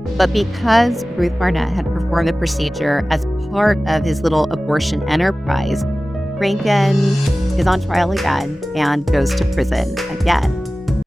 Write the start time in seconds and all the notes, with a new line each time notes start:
0.04 B1 B2 C#3 F#3 B3 D#4 B4 C#5, downlifter
0.28 C#5
0.40 F#2
0.63 C#2
0.73 F#2 C#5
0.96 B4
1.18 B1
1.40 A#4
1.84 B1 B2 F#3 D#4 B4
2.08 C#5
2.20 B1
2.53 C#5
2.76 B4
2.99 B1
3.21 F#4
3.65 C#2 C#3 G#3 E4 C#5
3.89 D#5
4.01 C#2
4.34 D#5
4.56 C#5
4.79 C#2
5.01 B4
5.44 C#2 C#3 G#3 A#3 E4 C#5
5.69 D#5
5.81 C#2
6.14 E2 D#5
6.37 C#5, reverse cymbal
6.60 C#3
6.82 G#4
7.25 B1 B2 F#3 D#4 B4 C#5, kick, closed hi-hat, crash, impact
7.50 C#5, closed hi-hat
7.62 F#2, kick
7.72 closed hi-hat
7.95 C#5, closed hi-hat
8.07 C#2
8.17 B4, clap, closed hi-hat
8.23 F#2
8.40 closed hi-hat
8.62 A#4, closed hi-hat
8.85 closed hi-hat
9.06 B1 B2 F#3 D#4 B4, kick, closed hi-hat
9.30 C#5, clap, closed hi-hat
9.42 B1, kick
9.53 closed hi-hat
9.75 C#5, open hi-hat
9.98 B4, clap, closed hi-hat
10.20 B1, kick, closed hi-hat
10.28 closed hi-hat
10.35 closed hi-hat
10.43 B2 F#4, kick, closed hi-hat
10.65 closed hi-hat
10.87 C#2 C#3 G#3 E4 C#5, kick, closed hi-hat